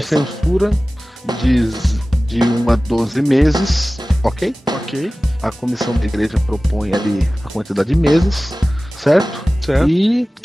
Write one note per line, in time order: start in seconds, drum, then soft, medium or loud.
0.03 closed hi-hat soft
0.15 snare loud
0.31 closed hi-hat medium
0.43 kick medium
0.43 closed hi-hat medium
0.60 closed hi-hat medium
0.72 kick medium
0.72 closed hi-hat medium
0.88 closed hi-hat medium
0.99 closed hi-hat medium
1.16 closed hi-hat soft
1.29 snare loud
1.44 kick loud
1.44 closed hi-hat soft
1.56 open hi-hat medium
1.73 snare soft
1.73 closed hi-hat medium
1.85 kick loud
1.85 closed hi-hat medium
2.01 closed hi-hat soft
2.12 kick loud
2.12 closed hi-hat medium
2.28 closed hi-hat soft
2.41 snare loud
2.56 closed hi-hat medium
2.69 kick medium
2.69 closed hi-hat medium
2.85 closed hi-hat medium
2.98 closed hi-hat medium
3.13 closed hi-hat medium
3.25 closed hi-hat medium
3.41 kick medium
3.41 closed hi-hat soft
3.55 snare loud
3.70 kick medium
3.70 closed hi-hat medium
3.82 closed hi-hat medium
3.98 snare soft
3.98 closed hi-hat medium
4.10 kick loud
4.10 closed hi-hat medium
4.26 closed hi-hat medium
4.38 closed hi-hat medium
4.54 closed hi-hat medium
4.67 snare loud
4.83 closed hi-hat medium
4.95 closed hi-hat medium
5.11 closed hi-hat soft
5.24 kick medium
5.24 closed hi-hat medium
5.39 closed hi-hat soft
5.51 closed hi-hat medium
5.67 closed hi-hat soft
5.81 snare loud
5.96 kick medium
5.96 closed hi-hat soft
6.08 closed hi-hat medium
6.24 closed hi-hat medium
6.36 kick loud
6.36 closed hi-hat medium
6.53 closed hi-hat soft
6.64 kick medium
6.64 closed hi-hat medium
6.80 closed hi-hat soft
6.93 snare loud
7.09 closed hi-hat medium
7.21 kick loud
7.21 closed hi-hat medium
7.37 closed hi-hat medium
7.50 closed hi-hat medium
7.65 closed hi-hat soft
7.77 closed hi-hat medium
7.94 kick medium
7.94 closed hi-hat soft
8.06 snare loud
8.22 kick loud
8.22 closed hi-hat soft
8.34 closed hi-hat medium
8.50 snare soft
8.50 closed hi-hat soft
8.63 kick loud
8.63 closed hi-hat medium
8.79 closed hi-hat medium
8.91 closed hi-hat medium
9.07 closed hi-hat soft
9.20 snare loud
9.35 closed hi-hat medium
9.47 kick medium
9.47 closed hi-hat medium
9.63 closed hi-hat medium
9.75 kick medium
9.75 closed hi-hat medium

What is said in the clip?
censura de, de 1 a 12 meses, ok? Ok, A comissão da igreja propõe ali a quantidade de meses, certo? certo? E